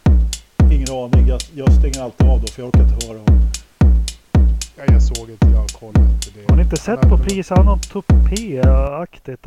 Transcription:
0.06 kick loud
0.33 closed hi-hat medium
0.60 kick loud
0.86 closed hi-hat medium
1.13 kick loud
1.40 closed hi-hat medium
1.67 kick loud
1.94 closed hi-hat medium
2.20 kick loud
2.47 closed hi-hat medium
2.74 kick loud
3.01 closed hi-hat medium
3.28 kick loud
3.54 closed hi-hat medium
3.81 kick loud
4.08 closed hi-hat medium
4.35 kick loud
4.62 closed hi-hat medium
4.88 kick loud
5.15 closed hi-hat medium
5.42 kick loud
5.69 closed hi-hat medium
5.95 kick loud
6.22 closed hi-hat medium
6.49 kick loud
6.76 closed hi-hat medium
7.03 kick loud
7.29 closed hi-hat medium
7.56 kick loud
7.83 closed hi-hat medium
8.10 kick loud
8.36 closed hi-hat medium
8.63 kick medium

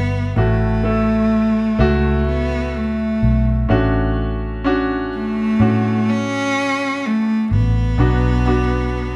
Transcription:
0.00 0.33 G1 medium
0.00 0.38 B3 loud
0.36 1.75 A1 medium
0.36 1.75 A2 medium
0.36 2.27 A3 medium
0.36 0.82 A3 medium
0.36 0.82 E4 medium
0.36 0.82 F#4 medium
0.83 1.74 A3 medium
0.83 1.75 E4 medium
0.83 1.75 A4 medium
1.79 3.18 C#2 medium
1.79 3.60 A3 medium
1.79 3.60 E4 medium
1.79 3.61 F#4 medium
2.28 2.77 B3 medium
2.76 3.70 A3 medium
3.23 3.67 B1 medium
3.69 5.56 A1 medium
3.69 5.09 A2 medium
3.69 5.08 A3 medium
3.69 4.60 C#4 medium
3.69 4.60 D4 medium
3.69 4.61 F#4 medium
4.64 5.55 C#4 medium
4.64 5.56 D4 medium
4.64 5.56 F#4 medium
5.14 6.10 A3 medium
5.60 7.53 A2 medium
5.60 7.41 D3 medium
5.60 7.41 C#4 medium
5.60 7.42 F#4 medium
6.09 7.07 C#4 loud
7.06 7.54 A3 medium
7.51 7.95 A1 medium
7.51 9.16 B3 medium
7.98 9.16 B1 medium
7.98 9.16 B2 medium
7.98 9.16 F#3 medium
7.98 8.43 B3 medium
7.98 8.44 D4 medium
7.98 8.44 F#4 medium
8.46 9.16 B3 medium
8.46 9.16 D4 medium
8.46 9.16 F#4 medium

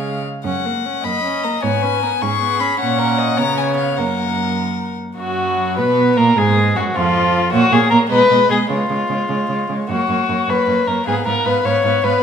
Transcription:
0.00 0.23 C#3 soft
0.00 0.23 G#3 soft
0.00 0.15 G#4 soft
0.00 0.23 F5 soft
0.44 0.94 F#2 medium
0.44 0.67 C#4 soft
0.44 1.05 F#5 medium
0.65 0.87 A#3 soft
0.85 1.06 C#4 soft
1.04 1.54 F#2 soft
1.04 1.23 A#3 soft
1.04 1.64 D#5 medium
1.04 1.45 B5 medium
1.24 1.46 C#4 soft
1.44 1.63 A#3 soft
1.44 1.63 A#5 medium
1.62 2.12 G#2 medium
1.62 1.85 B3 soft
1.62 1.84 C#5 soft
1.62 2.23 G#5 medium
1.82 2.04 C#4 soft
1.82 2.02 B4 soft
2.03 2.24 B3 soft
2.03 2.10 A#4 soft
2.21 2.71 G#2 medium
2.21 2.41 C#4 soft
2.21 2.78 G#4 soft
2.21 2.62 C#6 medium
2.41 2.62 B3 soft
2.60 2.80 C#4 soft
2.60 2.79 B5 medium
2.79 3.40 A#2 soft
2.79 3.40 C#4 soft
2.79 3.01 C#5 medium
2.79 3.40 F#5 medium
2.99 3.20 A#4 medium
3.18 3.39 D#5 soft
3.37 4.00 C#3 medium
3.37 4.00 B3 soft
3.37 4.00 C#5 medium
3.37 3.59 A#5 medium
3.58 3.76 G#5 medium
3.77 3.98 F5 medium
3.97 4.98 F#2 soft
3.97 4.98 A#3 soft
3.97 4.88 A#4 soft
3.97 4.97 F#5 medium
5.17 5.79 F#2 medium
5.17 5.80 F#3 soft
5.17 5.78 F#4 medium
5.17 5.73 F#4 medium
5.77 6.16 B2 medium
5.77 6.18 B3 medium
5.77 6.15 B4 medium
5.77 6.19 B4 medium
6.16 6.36 A#2 medium
6.16 6.37 A#3 medium
6.16 6.37 A#4 medium
6.16 6.39 A#4 medium
6.36 6.75 G#2 medium
6.36 6.77 G#3 medium
6.36 6.75 G#4 medium
6.36 6.78 G#4 medium
6.75 6.84 F#2 medium
6.75 6.95 F#3 medium
6.75 6.84 F#4 medium
6.75 6.97 F#4 medium
6.95 7.52 F2 medium
6.95 7.52 F3 medium
6.95 7.52 F4 medium
7.53 7.61 A#2 medium
7.53 7.71 A#3 medium
7.53 7.74 F#4 medium
7.53 7.72 C#5 medium
7.72 7.80 A#2 medium
7.72 7.91 A#3 soft
7.72 7.90 G#4 medium
7.72 7.91 C#5 soft
7.91 7.99 A#2 medium
7.91 8.11 A#3 soft
7.91 7.99 A#4 medium
7.91 8.09 C#5 soft
8.09 8.19 B2 medium
8.09 8.30 G#3 medium
8.09 8.49 B4 medium
8.09 8.29 D#5 medium
8.29 8.39 B2 soft
8.29 8.50 G#3 soft
8.29 8.49 D#5 soft
8.49 8.57 B2 soft
8.49 8.70 G#3 soft
8.49 8.58 G#4 medium
8.49 8.69 D#5 soft
8.70 8.78 C#3 soft
8.70 8.89 G#3 soft
8.70 9.68 F4 medium
8.70 8.89 C#5 soft
8.89 8.98 C#3 soft
8.89 9.09 G#3 soft
8.89 9.09 C#5 soft
9.09 9.17 C#3 soft
9.09 9.29 G#3 soft
9.09 9.29 C#5 soft
9.29 9.37 C#3 soft
9.29 9.49 G#3 soft
9.29 9.49 C#5 soft
9.49 9.57 C#3 soft
9.49 9.69 G#3 soft
9.49 9.69 C#5 soft
9.69 9.77 C#3 soft
9.69 9.89 G#3 soft
9.69 9.89 C#5 soft
9.89 9.97 F#2 medium
9.89 10.08 A#3 soft
9.89 10.51 F#4 medium
9.89 10.09 C#5 soft
10.09 10.17 F#2 soft
10.09 10.28 A#3 soft
10.09 10.28 C#5 soft
10.29 10.37 F#2 soft
10.29 10.48 A#3 soft
10.29 10.47 C#5 soft
10.48 10.56 F#2 soft
10.48 10.68 A#3 soft
10.48 10.89 B4 medium
10.48 10.67 C#5 soft
10.67 10.75 F#2 soft
10.67 10.88 A#3 soft
10.67 10.87 C#5 soft
10.87 10.95 F#2 soft
10.87 11.07 A#3 soft
10.87 11.06 A#4 medium
10.87 11.06 C#5 soft
11.06 11.15 G#2 medium
11.06 11.26 B3 soft
11.06 11.15 G#4 medium
11.06 11.26 F5 soft
11.26 11.34 G#2 soft
11.26 11.45 B3 soft
11.26 11.47 A#4 medium
11.26 11.45 F5 soft
11.45 11.53 G#2 soft
11.45 11.65 B3 soft
11.45 11.67 B4 medium
11.45 11.64 F5 soft
11.64 11.72 G#2 medium
11.64 11.85 B3 soft
11.64 12.05 C#5 medium
11.64 11.84 F5 soft
11.84 11.92 G#2 medium
11.84 12.04 B3 soft
11.84 12.04 F5 soft
12.04 12.12 G#2 medium
12.04 12.22 B3 soft
12.04 12.22 B4 medium
12.04 12.22 F5 soft

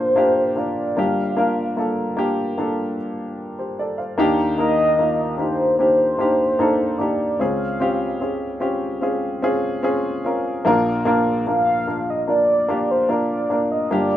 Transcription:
0.00 0.93 A#1 medium
0.00 0.93 A#2 medium
0.00 0.16 A#3 medium
0.00 0.17 D4 medium
0.00 0.17 F4 medium
0.00 0.18 G4 medium
0.00 0.99 A4 medium
0.00 0.61 C5 medium
0.00 1.00 C5 medium
0.16 0.54 A#3 medium
0.16 0.55 D4 medium
0.16 0.55 F4 medium
0.16 0.56 G4 medium
0.56 0.95 A#3 medium
0.56 0.95 D4 soft
0.56 0.95 F4 medium
0.56 0.96 A#4 medium
0.56 1.01 D5 medium
0.97 4.15 G1 soft
0.97 4.15 G2 soft
0.97 1.35 A#3 medium
0.97 1.36 D4 medium
0.97 1.36 F4 medium
0.97 1.36 G4 medium
0.97 1.79 F5 loud
1.37 1.75 A#3 medium
1.37 1.76 D4 medium
1.37 1.76 F4 medium
1.37 1.76 A#4 medium
1.77 2.15 A#3 medium
1.77 2.16 D4 medium
1.77 2.16 F4 medium
1.77 2.16 A4 medium
2.17 2.55 A#3 medium
2.17 2.56 D4 medium
2.17 2.56 F4 medium
2.17 2.56 G4 medium
2.58 2.96 A#3 medium
2.58 2.96 D4 medium
2.58 2.97 F4 medium
2.58 2.97 A4 medium
3.59 3.78 G4 soft
3.59 3.78 C5 soft
3.79 3.98 A4 soft
3.79 3.98 D5 medium
3.98 4.37 C5 soft
3.98 4.37 F5 medium
4.18 7.36 D#2 medium
4.18 7.36 D#3 medium
4.18 4.56 A#3 medium
4.18 4.57 D4 medium
4.18 4.57 D#4 medium
4.18 4.58 G4 loud
4.58 4.97 A#3 medium
4.58 4.97 D#4 medium
4.58 4.98 A#4 medium
4.58 5.35 D#5 medium
4.99 5.36 A#3 medium
4.99 5.37 D#4 medium
4.99 5.38 F4 medium
5.38 5.76 A#3 medium
5.38 5.77 D4 medium
5.38 5.77 D#4 medium
5.38 5.78 G4 medium
5.38 5.76 C5 medium
5.78 6.17 A#3 medium
5.78 6.18 D4 medium
5.78 6.18 D#4 soft
5.78 6.18 G4 medium
5.78 7.00 C5 loud
6.19 6.57 A#3 medium
6.19 6.58 D4 medium
6.19 6.58 D#4 medium
6.19 6.58 G4 medium
6.59 6.98 A#3 medium
6.59 6.98 D4 medium
6.59 6.98 D#4 medium
6.59 6.99 A4 medium
6.98 7.38 A#3 medium
6.98 7.38 D4 medium
6.98 7.39 D#4 medium
6.98 7.39 G4 medium
6.98 7.41 D5 medium
7.39 10.63 C#2 medium
7.39 10.63 C#3 soft
7.39 7.78 C4 medium
7.39 7.79 C#4 medium
7.39 7.79 F4 medium
7.39 7.79 G#4 medium
7.39 8.21 F5 loud
7.80 8.18 C4 medium
7.80 8.19 C#4 medium
7.80 8.19 F4 medium
7.80 8.20 G4 medium
8.20 8.59 C4 medium
8.20 8.59 C#4 medium
8.20 8.59 F4 soft
8.20 8.60 G#4 medium
8.60 9.00 C4 medium
8.60 9.00 C#4 medium
8.60 9.00 F4 medium
8.60 9.01 G4 medium
9.01 9.41 C4 medium
9.01 9.41 C#4 medium
9.01 9.41 F4 medium
9.01 9.42 G#4 medium
9.42 9.81 C4 medium
9.42 9.82 C#4 medium
9.42 9.82 F4 medium
9.42 9.83 G#4 medium
9.83 10.23 C4 medium
9.83 10.23 C#4 medium
9.83 10.23 F4 medium
9.83 10.24 G#4 medium
10.24 10.64 C4 medium
10.24 10.64 C#4 medium
10.24 10.64 F4 medium
10.24 10.65 A#4 medium
10.65 13.86 A#1 medium
10.65 13.86 A#2 medium
10.65 11.04 A#3 medium
10.65 11.05 D4 medium
10.65 11.05 F4 medium
10.65 11.05 A#4 loud
11.05 11.45 A#3 medium
11.05 11.45 D4 medium
11.05 11.46 F4 medium
11.05 11.46 A#4 medium
11.47 11.86 A#3 medium
11.47 11.86 D4 soft
11.47 11.86 F4 medium
11.47 11.87 A#4 medium
11.47 12.12 F5 loud
11.87 12.26 A#3 soft
11.87 12.27 D4 medium
11.87 12.27 F4 soft
11.87 12.27 A#4 medium
12.10 12.29 D#5 loud
12.27 12.67 A#3 medium
12.27 12.67 D4 medium
12.27 12.67 F4 medium
12.27 12.67 A#4 medium
12.27 12.92 D5 medium
12.68 13.07 A#3 medium
12.68 13.08 D4 medium
12.68 13.08 F4 medium
12.68 13.08 G4 medium
12.91 13.11 C5 medium
13.09 13.48 A#3 medium
13.09 13.48 D4 medium
13.09 13.48 F4 medium
13.09 13.49 A#4 medium
13.09 13.71 D5 medium
13.50 13.89 A#3 medium
13.50 13.89 D4 medium
13.50 13.89 F4 medium
13.50 13.90 A#4 medium
13.72 13.90 D#5 medium
13.91 14.16 G1 soft
13.91 14.16 G2 soft
13.91 14.16 A#3 medium
13.91 14.16 D4 medium
13.91 14.16 F4 medium
13.91 14.16 G4 medium
13.91 14.16 D5 loud

